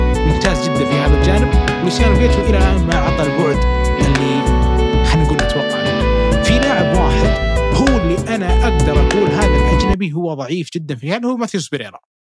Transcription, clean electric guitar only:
0, 0, Header, 1, 2, 480
1, 0, Start_track
1, 0, Key_signature, 2, "minor"
1, 0, Tempo, 618557
1, 824, Time_signature, 4, 2, 24, 8
1, 7713, End_track
2, 0, Start_track
2, 0, Title_t, "Clean electric guitar"
2, 0, Program_c, 0, 27
2, 0, Note_on_c, 0, 59, 77
2, 0, Note_on_c, 0, 62, 86
2, 0, Note_on_c, 0, 66, 71
2, 0, Note_on_c, 0, 69, 72
2, 0, Note_on_c, 0, 73, 72
2, 673, Note_off_c, 0, 59, 0
2, 677, Note_off_c, 0, 66, 0
2, 680, Note_off_c, 0, 69, 0
2, 683, Note_off_c, 0, 73, 0
2, 687, Note_off_c, 0, 62, 0
2, 698, Note_on_c, 0, 49, 86
2, 701, Note_on_c, 0, 61, 84
2, 705, Note_on_c, 0, 68, 82
2, 708, Note_on_c, 0, 71, 81
2, 715, Note_on_c, 0, 76, 96
2, 1153, Note_off_c, 0, 49, 0
2, 1155, Note_off_c, 0, 61, 0
2, 1157, Note_off_c, 0, 68, 0
2, 1159, Note_off_c, 0, 71, 0
2, 1160, Note_off_c, 0, 76, 0
2, 1172, Note_on_c, 0, 49, 72
2, 1179, Note_on_c, 0, 61, 68
2, 1185, Note_on_c, 0, 68, 65
2, 1191, Note_on_c, 0, 71, 67
2, 1197, Note_on_c, 0, 78, 80
2, 1748, Note_off_c, 0, 49, 0
2, 1751, Note_off_c, 0, 61, 0
2, 1754, Note_off_c, 0, 68, 0
2, 1757, Note_off_c, 0, 71, 0
2, 1760, Note_off_c, 0, 78, 0
2, 1773, Note_on_c, 0, 49, 86
2, 1775, Note_on_c, 0, 61, 80
2, 1782, Note_on_c, 0, 68, 72
2, 1782, Note_on_c, 0, 71, 85
2, 1785, Note_on_c, 0, 76, 102
2, 1855, Note_off_c, 0, 49, 0
2, 1857, Note_off_c, 0, 61, 0
2, 1859, Note_off_c, 0, 68, 0
2, 1860, Note_off_c, 0, 71, 0
2, 1862, Note_off_c, 0, 76, 0
2, 2012, Note_on_c, 0, 49, 91
2, 2015, Note_on_c, 0, 61, 82
2, 2021, Note_on_c, 0, 68, 73
2, 2022, Note_on_c, 0, 71, 85
2, 2026, Note_on_c, 0, 76, 102
2, 2095, Note_off_c, 0, 49, 0
2, 2097, Note_off_c, 0, 61, 0
2, 2098, Note_off_c, 0, 68, 0
2, 2100, Note_off_c, 0, 71, 0
2, 2102, Note_off_c, 0, 76, 0
2, 2375, Note_on_c, 0, 49, 78
2, 2381, Note_on_c, 0, 61, 71
2, 2382, Note_on_c, 0, 68, 74
2, 2386, Note_on_c, 0, 71, 72
2, 2390, Note_on_c, 0, 73, 84
2, 2724, Note_off_c, 0, 49, 0
2, 2725, Note_off_c, 0, 61, 0
2, 2726, Note_off_c, 0, 68, 0
2, 2729, Note_off_c, 0, 71, 0
2, 2729, Note_off_c, 0, 73, 0
2, 3092, Note_on_c, 0, 59, 78
2, 3097, Note_on_c, 0, 66, 71
2, 3102, Note_on_c, 0, 69, 73
2, 3110, Note_on_c, 0, 73, 70
2, 3118, Note_on_c, 0, 74, 83
2, 4401, Note_off_c, 0, 59, 0
2, 4404, Note_off_c, 0, 66, 0
2, 4407, Note_off_c, 0, 69, 0
2, 4411, Note_off_c, 0, 73, 0
2, 4415, Note_off_c, 0, 74, 0
2, 4538, Note_on_c, 0, 57, 90
2, 4541, Note_on_c, 0, 64, 86
2, 4545, Note_on_c, 0, 67, 90
2, 4549, Note_on_c, 0, 71, 92
2, 4552, Note_on_c, 0, 74, 101
2, 4993, Note_off_c, 0, 57, 0
2, 4995, Note_off_c, 0, 64, 0
2, 4997, Note_off_c, 0, 67, 0
2, 4999, Note_off_c, 0, 71, 0
2, 5000, Note_off_c, 0, 74, 0
2, 5012, Note_on_c, 0, 57, 70
2, 5018, Note_on_c, 0, 64, 67
2, 5026, Note_on_c, 0, 67, 64
2, 5034, Note_on_c, 0, 71, 64
2, 5038, Note_on_c, 0, 76, 76
2, 5588, Note_off_c, 0, 57, 0
2, 5591, Note_off_c, 0, 64, 0
2, 5595, Note_off_c, 0, 67, 0
2, 5599, Note_off_c, 0, 71, 0
2, 5601, Note_off_c, 0, 76, 0
2, 5610, Note_on_c, 0, 57, 94
2, 5615, Note_on_c, 0, 64, 67
2, 5616, Note_on_c, 0, 67, 84
2, 5621, Note_on_c, 0, 71, 71
2, 5625, Note_on_c, 0, 74, 104
2, 5695, Note_off_c, 0, 57, 0
2, 5695, Note_off_c, 0, 64, 0
2, 5698, Note_off_c, 0, 67, 0
2, 5699, Note_off_c, 0, 71, 0
2, 5702, Note_off_c, 0, 74, 0
2, 6931, Note_on_c, 0, 59, 72
2, 6940, Note_on_c, 0, 66, 68
2, 6944, Note_on_c, 0, 69, 72
2, 6951, Note_on_c, 0, 71, 75
2, 6959, Note_on_c, 0, 62, 83
2, 7713, Note_off_c, 0, 59, 0
2, 7713, Note_off_c, 0, 62, 0
2, 7713, Note_off_c, 0, 66, 0
2, 7713, Note_off_c, 0, 69, 0
2, 7713, Note_off_c, 0, 71, 0
2, 7713, End_track
0, 0, End_of_file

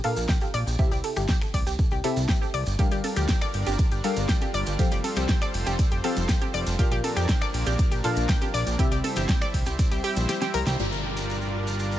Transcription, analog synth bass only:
0, 0, Header, 1, 2, 480
1, 0, Start_track
1, 0, Tempo, 500000
1, 758, Time_signature, 4, 2, 24, 8
1, 11509, End_track
2, 0, Start_track
2, 0, Title_t, "Analog synth bass"
2, 0, Program_c, 0, 38
2, 160, Note_on_c, 0, 34, 80
2, 254, Note_off_c, 0, 34, 0
2, 518, Note_on_c, 0, 34, 86
2, 614, Note_off_c, 0, 34, 0
2, 640, Note_on_c, 0, 34, 84
2, 734, Note_off_c, 0, 34, 0
2, 879, Note_on_c, 0, 36, 77
2, 974, Note_off_c, 0, 36, 0
2, 1120, Note_on_c, 0, 31, 88
2, 1214, Note_off_c, 0, 31, 0
2, 1478, Note_on_c, 0, 36, 89
2, 1574, Note_off_c, 0, 36, 0
2, 1599, Note_on_c, 0, 36, 82
2, 1694, Note_off_c, 0, 36, 0
2, 1839, Note_on_c, 0, 36, 74
2, 1934, Note_off_c, 0, 36, 0
2, 2079, Note_on_c, 0, 36, 81
2, 2174, Note_off_c, 0, 36, 0
2, 2437, Note_on_c, 0, 36, 90
2, 2534, Note_off_c, 0, 36, 0
2, 2559, Note_on_c, 0, 31, 84
2, 2654, Note_off_c, 0, 31, 0
2, 2799, Note_on_c, 0, 31, 80
2, 2894, Note_off_c, 0, 31, 0
2, 3040, Note_on_c, 0, 38, 88
2, 3134, Note_off_c, 0, 38, 0
2, 3398, Note_on_c, 0, 31, 86
2, 3494, Note_off_c, 0, 31, 0
2, 3519, Note_on_c, 0, 31, 82
2, 3614, Note_off_c, 0, 31, 0
2, 3759, Note_on_c, 0, 31, 74
2, 3854, Note_off_c, 0, 31, 0
2, 3999, Note_on_c, 0, 31, 76
2, 4094, Note_off_c, 0, 31, 0
2, 4358, Note_on_c, 0, 31, 88
2, 4454, Note_off_c, 0, 31, 0
2, 4479, Note_on_c, 0, 31, 84
2, 4574, Note_off_c, 0, 31, 0
2, 4719, Note_on_c, 0, 29, 79
2, 4814, Note_off_c, 0, 29, 0
2, 4959, Note_on_c, 0, 36, 83
2, 5054, Note_off_c, 0, 36, 0
2, 5319, Note_on_c, 0, 29, 87
2, 5415, Note_off_c, 0, 29, 0
2, 5439, Note_on_c, 0, 29, 81
2, 5534, Note_off_c, 0, 29, 0
2, 5680, Note_on_c, 0, 29, 78
2, 5774, Note_off_c, 0, 29, 0
2, 5919, Note_on_c, 0, 29, 79
2, 6014, Note_off_c, 0, 29, 0
2, 6278, Note_on_c, 0, 29, 90
2, 6374, Note_off_c, 0, 29, 0
2, 6399, Note_on_c, 0, 29, 83
2, 6494, Note_off_c, 0, 29, 0
2, 6638, Note_on_c, 0, 34, 79
2, 6734, Note_off_c, 0, 34, 0
2, 6878, Note_on_c, 0, 41, 86
2, 6973, Note_off_c, 0, 41, 0
2, 7237, Note_on_c, 0, 34, 85
2, 7333, Note_off_c, 0, 34, 0
2, 7357, Note_on_c, 0, 34, 84
2, 7453, Note_off_c, 0, 34, 0
2, 7598, Note_on_c, 0, 34, 72
2, 7693, Note_off_c, 0, 34, 0
2, 7839, Note_on_c, 0, 34, 80
2, 7934, Note_off_c, 0, 34, 0
2, 8198, Note_on_c, 0, 34, 87
2, 8294, Note_off_c, 0, 34, 0
2, 8318, Note_on_c, 0, 34, 84
2, 8414, Note_off_c, 0, 34, 0
2, 8557, Note_on_c, 0, 36, 81
2, 8653, Note_off_c, 0, 36, 0
2, 8799, Note_on_c, 0, 31, 83
2, 8894, Note_off_c, 0, 31, 0
2, 9158, Note_on_c, 0, 36, 88
2, 9254, Note_off_c, 0, 36, 0
2, 9279, Note_on_c, 0, 36, 85
2, 9374, Note_off_c, 0, 36, 0
2, 9519, Note_on_c, 0, 36, 76
2, 9614, Note_off_c, 0, 36, 0
2, 9758, Note_on_c, 0, 34, 85
2, 9854, Note_off_c, 0, 34, 0
2, 10118, Note_on_c, 0, 36, 89
2, 10214, Note_off_c, 0, 36, 0
2, 10239, Note_on_c, 0, 36, 81
2, 10334, Note_off_c, 0, 36, 0
2, 10358, Note_on_c, 0, 31, 83
2, 11509, Note_off_c, 0, 31, 0
2, 11509, End_track
0, 0, End_of_file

